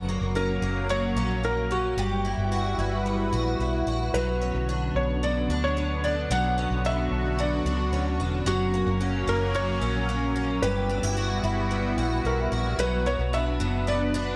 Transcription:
0.00 0.19 F#1 medium
0.00 0.89 F#3 medium
0.00 1.95 F#3 medium
0.00 1.95 A#3 medium
0.09 0.61 A#3 medium
0.21 0.60 F#1 medium
0.35 1.15 C#4 medium
0.35 0.86 A#4 medium
0.62 1.13 F#1 medium
0.62 1.42 A#3 medium
0.89 1.97 F#3 medium
0.89 1.45 C#5 medium
1.16 1.93 A#1 medium
1.16 1.69 C#4 medium
1.43 2.03 A#3 soft
1.43 1.72 A#4 medium
1.71 2.03 C#4 medium
1.71 3.83 F#4 medium
1.96 2.36 G1 medium
1.96 4.11 G3 medium
1.96 4.14 G3 medium
1.96 4.11 E4 medium
1.96 4.11 F#4 medium
1.96 4.11 B4 medium
2.25 2.77 E4 soft
2.37 2.76 G1 medium
2.52 3.32 F#4 medium
2.78 3.30 G1 medium
2.78 3.59 E4 medium
3.06 4.41 B3 medium
3.32 3.58 A#1 medium
3.32 3.86 F#4 medium
3.59 3.85 B1 medium
3.59 4.19 E4 soft
3.87 4.12 A#1 medium
3.87 7.37 F#4 medium
4.14 4.52 B1 medium
4.14 8.42 D3 medium
4.14 5.23 F#3 medium
4.14 8.42 B3 medium
4.14 4.97 B4 medium
4.41 5.53 C#4 soft
4.54 4.93 B1 medium
4.69 5.49 D4 medium
4.95 5.46 B1 medium
4.95 5.23 C#5 medium
5.23 6.30 F#3 medium
5.23 5.64 D5 medium
5.49 6.26 D2 medium
5.49 6.03 D4 medium
5.64 6.05 C#5 medium
5.77 6.57 C#4 soft
6.04 6.84 D4 medium
6.04 6.31 D5 medium
6.30 6.68 B1 medium
6.30 7.38 F#3 medium
6.30 8.44 F#4 medium
6.30 6.86 F#5 medium
6.58 7.69 C#4 medium
6.70 7.09 B1 medium
6.85 7.65 D4 medium
6.85 7.41 E5 medium
7.11 7.62 B1 medium
7.38 8.46 F#3 medium
7.38 8.16 D5 medium
7.65 7.91 C#2 medium
7.65 8.19 D4 medium
7.92 8.18 D2 medium
7.92 8.73 C#4 medium
8.19 8.45 E1 medium
8.19 8.52 D4 medium
8.46 8.85 F#1 medium
8.46 9.54 F#3 medium
8.46 10.60 F#3 medium
8.46 10.60 A#3 medium
8.46 10.60 C#4 medium
8.46 9.30 F#4 medium
8.74 9.26 A#3 medium
8.86 9.25 F#1 medium
9.01 9.80 C#4 medium
9.27 9.79 F#1 loud
9.27 10.08 A#3 medium
9.27 9.56 A#4 medium
9.54 10.62 F#3 medium
9.54 10.66 C#5 medium
9.81 10.58 A#1 medium
9.81 10.34 C#4 medium
10.09 10.68 A#3 medium
10.36 10.68 C#4 medium
10.62 11.01 G1 medium
10.62 12.76 G3 medium
10.62 12.78 G3 medium
10.62 12.76 B3 medium
10.62 12.76 E4 medium
10.62 12.76 F#4 medium
10.62 12.21 B4 medium
10.89 11.03 D4 soft
11.03 11.41 G1 medium
11.03 11.42 E4 soft
11.17 11.98 F#4 medium
11.43 11.95 G1 medium
11.43 12.24 E4 medium
11.71 13.87 B3 medium
11.97 12.23 A#1 medium
11.97 12.51 F#4 medium
12.24 12.50 B1 medium
12.24 12.84 E4 soft
12.24 12.81 A#4 medium
12.52 12.77 A#1 medium
12.52 14.35 F#4 medium
12.78 13.17 B1 medium
12.78 13.06 F#3 medium
12.78 14.35 B3 medium
12.78 14.35 B4 medium
12.78 13.07 B4 medium
13.06 13.60 F#3 medium
13.06 13.34 C#5 medium
13.19 13.58 B1 medium
13.33 14.13 D4 medium
13.33 13.89 E5 medium
13.60 14.35 F#1 medium
13.60 14.35 F#3 medium
13.87 14.00 B3 medium
13.87 14.35 D5 medium
14.14 14.35 D4 medium

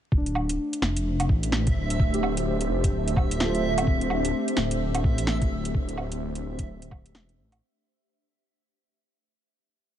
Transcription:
0.11 0.58 D1 medium
0.11 7.62 A3 medium
0.11 7.63 E5 medium
0.11 kick loud
0.17 7.61 D4 medium
0.17 1.66 D4 medium
0.26 closed hi-hat soft
0.35 low woodblock soft
0.40 7.62 C5 medium
0.49 7.62 G4 medium
0.49 closed hi-hat medium
0.73 closed hi-hat soft
0.82 1.31 F1 medium
0.82 snare medium
0.97 7.62 E5 medium
0.97 closed hi-hat medium
1.20 closed hi-hat soft
1.20 low woodblock soft
1.29 1.75 A1 medium
1.29 kick loud
1.43 closed hi-hat medium
1.52 snare medium
1.67 kick loud
1.67 closed hi-hat soft
1.76 2.68 D1 medium
1.90 closed hi-hat medium
2.00 kick loud
2.14 3.59 G4 medium
2.14 closed hi-hat soft
2.23 low woodblock soft
2.37 closed hi-hat medium
2.61 closed hi-hat soft
2.69 2.91 F1 medium
2.84 kick medium
2.84 closed hi-hat medium
2.92 3.38 D1 medium
3.08 closed hi-hat soft
3.17 kick loud
3.17 low woodblock soft
3.31 closed hi-hat medium
3.40 3.85 D1 medium
3.40 4.06 F4 medium
3.40 snare loud
3.45 4.09 A4 medium
3.50 4.11 C5 medium
3.55 closed hi-hat soft
3.78 closed hi-hat medium
3.78 low woodblock medium
3.82 4.08 C4 medium
3.87 4.32 D1 loud
3.87 kick loud
4.01 closed hi-hat soft
4.10 low woodblock soft
4.25 closed hi-hat medium
4.48 closed hi-hat soft
4.57 5.05 D1 medium
4.57 snare loud
4.71 closed hi-hat medium
4.95 closed hi-hat soft
4.95 low woodblock soft
5.03 5.50 A1 medium
5.03 6.52 C4 medium
5.03 kick loud
5.18 closed hi-hat medium
5.27 snare loud
5.34 6.82 A3 medium
5.42 kick loud
5.42 closed hi-hat soft
5.51 6.43 D1 medium
5.65 closed hi-hat medium
5.74 kick loud
5.89 closed hi-hat soft
5.97 low woodblock soft
6.12 closed hi-hat medium
6.35 closed hi-hat soft
6.45 6.67 D1 medium
6.59 kick medium
6.59 closed hi-hat medium
6.68 7.14 D1 medium
6.82 closed hi-hat soft
6.91 kick loud
6.91 low woodblock soft
7.06 closed hi-hat medium
7.15 7.40 E1 medium
7.15 snare loud
7.29 closed hi-hat soft
7.38 7.60 A1 medium
7.52 closed hi-hat medium
7.52 low woodblock medium

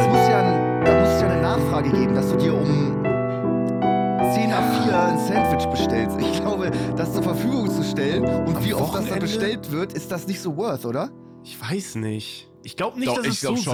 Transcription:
0.00 0.79 B2 medium
0.00 0.11 B4 medium
0.00 0.14 G5 medium
0.12 0.80 F#3 medium
0.12 0.79 A4 medium
0.12 0.85 F#5 loud
0.46 0.81 D#4 medium
0.81 3.01 E2 medium
0.86 2.65 G4 medium
0.86 2.65 E5 medium
1.19 2.29 B2 medium
1.55 2.67 D3 medium
1.93 3.02 G3 medium
2.31 3.03 B2 medium
2.68 3.05 D3 medium
3.04 4.16 B2 soft
3.04 4.15 G4 soft
3.04 3.83 E5 medium
3.44 3.82 G3 soft
3.44 3.82 B3 soft
3.44 3.83 E4 soft
3.82 4.12 G3 soft
3.82 4.13 B3 soft
3.82 4.13 E4 soft
3.82 4.20 F#5 medium
4.19 5.34 B2 soft
4.19 5.33 D#5 soft
4.19 4.58 G5 medium
4.57 4.96 A3 soft
4.57 4.97 B3 soft
4.57 4.97 D#4 soft
4.57 4.97 F#5 medium
4.94 5.37 A5 medium
4.98 5.29 A3 soft
4.98 5.30 B3 soft
4.98 5.30 D#4 soft
5.35 8.09 E2 medium
5.35 7.63 D5 soft
5.35 7.62 G5 medium
5.79 6.20 G3 soft
5.79 6.21 D4 soft
5.79 6.21 E4 soft
6.21 6.96 G3 soft
6.21 6.96 D4 soft
6.21 6.97 E4 soft
6.67 8.20 B1 soft
7.14 7.66 G3 soft
7.14 7.66 D4 soft
7.14 7.66 E4 soft
7.67 8.13 G3 soft
7.67 8.13 D4 soft
7.67 8.13 E4 soft
8.10 11.64 E2 soft
8.16 11.71 B2 soft
8.22 11.77 G3 soft
8.22 11.78 E5 medium
8.28 11.83 D4 soft
8.34 11.89 E4 soft
8.41 11.95 B4 soft

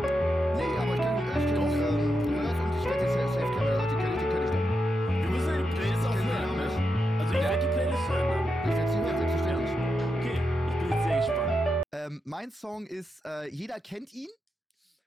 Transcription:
0.02 0.19 C#2 medium
0.02 0.18 E2 medium
0.02 0.19 B2 medium
0.02 0.57 C#5 loud
0.20 0.54 E2 medium
0.20 0.55 B2 medium
0.58 0.75 C#2 medium
0.58 0.75 E2 medium
0.58 0.75 B2 medium
0.58 0.80 B4 medium
0.76 1.27 B1 medium
0.76 1.10 E2 medium
0.76 1.11 C#3 loud
0.76 0.96 G#4 medium
0.99 1.18 E4 medium
1.14 1.31 E2 medium
1.14 1.31 B2 medium
1.14 1.34 F#4 medium
1.32 1.83 E1 medium
1.32 1.67 E2 medium
1.32 1.67 B2 medium
1.32 2.43 D4 loud
1.70 1.87 E2 medium
1.70 1.87 B2 medium
1.89 2.23 A1 medium
1.89 2.23 E2 medium
1.89 2.23 C#3 medium
2.27 2.43 C#2 medium
2.27 2.44 E2 medium
2.27 2.44 B2 medium
2.45 2.79 E2 medium
2.45 2.80 B2 medium
2.83 3.00 C#2 medium
2.83 3.00 E2 medium
2.83 3.00 B2 medium
2.83 3.39 C#5 medium
3.01 3.51 B1 medium
3.01 3.36 E2 medium
3.01 3.36 C#3 medium
3.39 3.56 E2 medium
3.39 3.56 B2 medium
3.39 3.59 B4 medium
3.57 4.08 A1 medium
3.57 3.92 A2 medium
3.57 3.92 E3 medium
3.57 3.78 C#5 medium
3.79 3.96 A4 medium
3.95 4.12 A2 medium
3.95 4.12 E3 medium
3.95 4.15 F#4 medium
4.13 4.48 D2 medium
4.13 4.48 A2 medium
4.13 4.48 F#3 medium
4.13 5.80 A4 loud
4.51 4.68 F#2 medium
4.51 4.68 A2 medium
4.51 4.68 E3 medium
4.69 5.04 A2 medium
4.69 5.04 E3 medium
5.08 5.24 F#2 medium
5.08 5.24 A2 medium
5.08 5.25 E3 medium
5.26 5.76 E2 loud
5.26 5.60 A2 medium
5.26 5.60 F#3 loud
5.64 5.80 A2 medium
5.64 5.81 E3 medium
5.82 6.33 A1 loud
5.82 6.17 A2 medium
5.82 6.17 E3 loud
6.20 6.37 A2 medium
6.20 6.37 E3 medium
6.38 6.72 D2 medium
6.38 6.73 A2 medium
6.38 6.73 F#3 medium
6.76 6.93 F#2 medium
6.76 6.93 A2 medium
6.76 6.93 E3 medium
6.94 7.29 A2 medium
6.94 7.28 A2 medium
6.94 7.29 E3 medium
7.32 7.49 F#2 medium
7.32 7.49 A2 medium
7.32 7.50 E3 medium
7.32 7.88 D5 loud
7.50 8.01 E2 medium
7.50 7.85 A2 medium
7.50 7.85 F#3 medium
7.88 8.05 A2 medium
7.88 8.06 E3 medium
7.88 8.09 B4 medium
8.07 8.57 E1 medium
8.07 8.42 E2 medium
8.07 8.42 B2 medium
8.07 8.27 C#5 medium
8.29 8.46 G4 loud
8.45 8.62 E2 medium
8.45 8.62 B2 medium
8.45 8.65 F#4 medium
8.64 8.98 A1 medium
8.64 8.98 E2 medium
8.64 8.98 C#3 loud
8.64 10.31 E4 loud
9.02 9.18 C#2 medium
9.02 9.18 E2 medium
9.02 9.19 B2 loud
9.20 9.54 E2 medium
9.20 9.55 B2 medium
9.58 9.74 C#2 medium
9.58 9.75 E2 medium
9.58 9.75 B2 medium
9.76 10.27 B1 medium
9.76 10.11 E2 medium
9.76 10.11 C#3 medium
10.14 10.31 E2 medium
10.14 10.31 B2 medium
10.32 10.83 E1 medium
10.32 10.67 E2 medium
10.32 10.67 B2 loud
10.70 10.87 E2 medium
10.70 10.87 B2 medium
10.88 11.23 A1 medium
10.88 11.23 E2 medium
10.88 11.23 C#3 medium
10.88 11.09 G5 loud
11.10 11.27 E5 medium
11.26 11.43 C#2 medium
11.26 11.43 E2 medium
11.26 11.44 B2 medium
11.26 11.48 D5 medium
11.45 11.79 E2 medium
11.45 11.80 E2 medium
11.45 11.80 B2 medium
11.45 11.65 E5 medium
11.66 11.83 D5 medium

